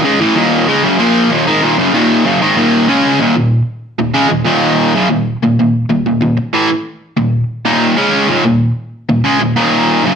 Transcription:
\new Staff \with { instrumentName = "Overdriven electric guitar" } { \clef bass \time 4/4 \key ees \minor \tempo 4 = 94 <des aes>16 <a, fes>16 <ees, bes, ees>8 <des aes>16 <ges, des>16 <bes, f bes>8 <ees, bes,>16 <aes, ees>16 <ees, bes,>16 <ges, des>16 <ees, bes, ees>8 <ges, des>16 <aes, ees>16 | <ees, bes, ees>8 <des aes des'>8 <ees, bes,>16 <ees, bes,>8 r8 <ees, bes,>16 <des aes>16 <ees, bes,>16 <ees, bes, ees>8. <ges, des>16 | <ees, bes,>8 <ees, bes,>16 <ees, bes,>8 <ees, bes,>16 <ees, bes,>16 <ees, bes,>16 r16 <a, fes>16 r8. <ees, bes,>8 r16 | <ees, bes, ees>8 <des aes des'>8 <ees, bes,>16 <ees, bes,>8 r8 <ees, bes,>16 <des aes>16 <ees, bes,>16 <ees, bes, ees>8. <ges, des>16 | }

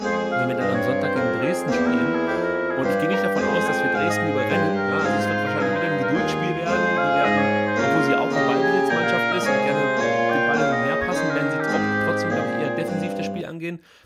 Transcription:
<<
  \new Staff \with { instrumentName = "Oboe" } { \time 3/4 \key f \minor \tempo 4 = 108 c''8 f''8 ees''16 des''8 c''16 bes'8 aes'8 | g'16 bes'8 aes'16 g'16 bes'8 aes'16 g'4 | c''8 g''8 f''16 ees''8 des''16 c''8 bes'8 | aes'16 c''8 bes'16 aes'16 c''8 bes'16 aes'8. r16 |
\key aes \major c''8 f''8 ees''16 des''8 c''16 bes'8 f''8 | ees''8 aes''8 g''16 f''8 ees''16 des''8 c''8 | des''8 g''8 f''16 ees''8 des''16 c''16 bes'8 g'16 | g'4 aes'4 r4 | }
  \new Staff \with { instrumentName = "Violin" } { \time 3/4 \key f \minor aes'4 c'2 | e'2 c''8 bes'8 | aes'4 aes'4 g'4 | f'4 ees'4 f'4 |
\key aes \major aes'2 f'4 | g'4 bes'4 aes'4 | f'4 des'2 | c'2~ c'8 r8 | }
  \new Staff \with { instrumentName = "Harpsichord" } { \time 3/4 \key f \minor <aes c' aes'>2. | <bes c' g'>2. | <aes c' f'>2. | <aes c' f'>2. |
\key aes \major <aes c' f'>2 <bes des' f'>4 | <bes ees' g'>2 <aes ees' aes'>4 | <bes des' f'>4 <bes des' f'>4 <des' ees'>4 | <aes c' ees'>2. | }
  \new Staff \with { instrumentName = "Harpsichord" } { \clef bass \time 3/4 \key f \minor f,4 g,4 f,4 | e,4 f,4 g,4 | f,4 aes,4 g,4 | aes,4 g,4 ees,8 r8 |
\key aes \major f,4 aes,4 des4 | des4 bes,4 c4 | bes,4 des4 ees4 | aes,4 bes,4 g,4 | }
  \new Staff \with { instrumentName = "Bassoon" } { \clef bass \time 3/4 \key f \minor f,4 g,4 f,4 | e,4 f,4 g,4 | f,4 aes,4 g,4 | aes,4 g,4 ees,8 r8 |
\key aes \major f,4 aes,4 des4 | des4 bes,4 c4 | bes,4 des4 ees4 | aes,4 bes,4 g,4 | }
>>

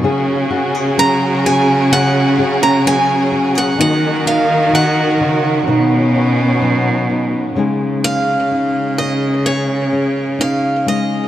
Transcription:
<<
  \new Staff \with { instrumentName = "Steel-string acoustic guitar" } { \time 4/4 \key cis \mixolydian \tempo 4 = 64 r4 ais''8 gis''8 fis''8. ais''16 gis''8. fis''16 | fis''8 eis''8 fis''2~ fis''8 r8 | r8 eis''4 dis''8 cis''4 eis''8 dis''8 | }
  \new Staff \with { instrumentName = "String section" } { \time 4/4 \key cis \mixolydian << { <cis' fis' gis'>1 | <dis' fis' ais'>2 <b cis'>2 | r1 | } \\ { cis1 | dis1 | r1 | } >> }
  \new Staff \with { instrumentName = "Felt piano" } { \time 4/4 \key cis \mixolydian ais8 r4. cis'2~ | cis'8 r4. dis'2~ | dis'8 r2. r8 | }
  \new Staff \with { instrumentName = "Nylon-string guitar" } { \time 4/4 \key cis \mixolydian << { <cis' gis'>8 fis'16 gis'16 cis'8 gis'4 gis'4 fis'16 gis'16 | <ais dis' fis'>8 dis'4. <cis' dis' fis'>8 dis'8 cis'8 dis'8 | <gis cis' dis' gis'>8 cis'8 dis'8 cis'8 gis'8 cis'8 dis'4 | } \\ { cis4 fis4 cis4 fis4 | dis4 dis8 cis8 b,4 fis4 | cis2.~ cis8 gis8 | } >> }
  \new Staff \with { instrumentName = "Cello" } { \clef bass \time 4/4 \key cis \mixolydian cis1 | dis2 b,2 | cis1 | }
>>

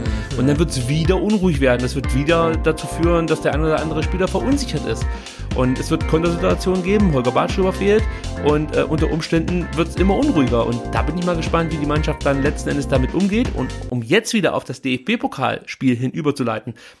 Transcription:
<<
  \new Staff \with { instrumentName = "Analog synth pad" } { \time 4/4 \key c \mixolydian \tempo 4 = 121 r8 <f a c' c'' e''>4 <a c' e' f' c''>8 r4 r16 <a c' e' f' c''>16 r16 <bes d' f' g' c''>16~ | <bes d' f' g' c''>8 <bes d' f' g' c''>4 <bes d' f' g' c''>4 <bes d' f' g' f''>16 <bes d' f' g' c''>4~ <bes d' f' g' c''>16 | r8 <bes c' f' g' c''>4 <bes c' f' g' c''>8 r4 r16 <bes c' f' g' c''>16 r16 <bes c' f' g' c''>16~ | <bes c' f' g' c''>8 <bes c' f' g' c''>4 <bes c' f' g' c''>2~ <bes c' f' g' c''>8 |
r8 <f a c' c'' e''>4 <a c' e' f' c''>8 r4 r16 <a c' e' f' c''>16 r16 <bes d' f' g' c''>16~ | <bes d' f' g' c''>8 <bes d' f' g' c''>4 <bes d' f' g' c''>4 <bes d' f' g' f''>16 <bes d' f' g' c''>4~ <bes d' f' g' c''>16 | r8 <bes c' f' g' c''>4 <bes c' f' g' c''>8 r4 r16 <bes c' f' g' c''>16 r16 <bes c' f' g' c''>16 | }
  \new Staff \with { instrumentName = "Clean electric guitar" } { \time 4/4 \key c \mixolydian << { r1 | r1 | r1 | r2 r8 g''8 d''4 |
r1 | r1 | r1 | } \\ { <e' f' a'>8 r16 <e' f' a'>16 r4 <e' f' a'>16 r4 <e' f' a'>16 r8 | <d' g' c''>8 r16 <d' g' c''>16 r4 <d' g' c''>16 r4 <d' g' c''>16 r8 | <c' f' bes'>8 r16 <c' f' bes'>16 r4 <c' f' bes'>16 r4 <c' f' bes'>16 r8 | <c' f' bes'>8 r16 <c' f' bes'>16 r4 <c' f' bes'>16 r4 <c' f' bes'>16 r8 |
<e' f' a'>8 r16 <e' f' a'>16 r4 <e' f' a'>16 r4 <e' f' a'>16 r8 | <d' g' c''>8 r16 <d' g' c''>16 r4 <d' g' c''>16 r4 <d' g' c''>16 r8 | <c' f' bes'>8 r16 <c' f' bes'>16 r4 <c' f' bes'>16 r4 <c' f' bes'>16 r8 | } >> }
  \new Staff \with { instrumentName = "Fingered electric bass" } { \clef bass \time 4/4 \key c \mixolydian f,,16 r16 f,,16 f,16 r16 f,,16 r16 f,,16 r8. c,4 r16 | bes,,16 r16 bes,,16 bes,16 r16 bes,,16 r16 bes,,16 r4 bes,,16 r16 d,16 bes,,16 | c,16 r16 c,16 g,,16 r16 c,16 r16 c,16 r8. g,,4 r16 | c,16 r16 c,16 g,,16 r16 c,16 r16 c,16 r4 r16 c,8 r16 |
f,,16 r16 f,,16 f,16 r16 f,,16 r16 f,,16 r8. c,4 r16 | bes,,16 r16 bes,,16 bes,16 r16 bes,,16 r16 bes,,16 r8. bes,,8. f,16 g,,16 | c,16 r16 c,16 g,,16 r16 c,16 r16 c,16 r8. g,,4 r16 | }
  \new DrumStaff \with { instrumentName = "Drums" } \drummode { \time 4/4 bd8 hho8 bd8 hho8 bd8 hho8 bd8 hho8 | bd8 hho8 bd8 hho8 bd8 hho8 bd8 hho8 | <hh bd>8 hho16 hh16 <hh bd sn>8 hho8 <hh bd>16 sn16 hho16 hh16 <hh bd sn>16 hh16 hho16 hh16 | <hh bd>16 hh16 hho16 hh16 <hh bd sn>8 hho8 <hh bd>16 hh16 hho16 hh16 <hh bd sn>16 hh16 hho16 hh16 |
<hh bd>8 hho16 hh16 <hh bd sn>8 hho8 <hh bd>16 sn16 hho16 hh16 <hh bd sn>16 hh16 hho16 hh16 | <hh bd>16 hh16 hho16 hh16 <hh bd sn>16 <hh sn>16 hho16 hh16 <hh bd>16 hh16 hho16 hh16 <hh bd sn>16 hh16 hho16 hh16 | <hh bd>8 hho16 hh16 <hh bd sn>8 hho8 <hh bd>16 sn16 hho16 hh16 <hh bd sn>16 hh16 hho16 hh16 | }
>>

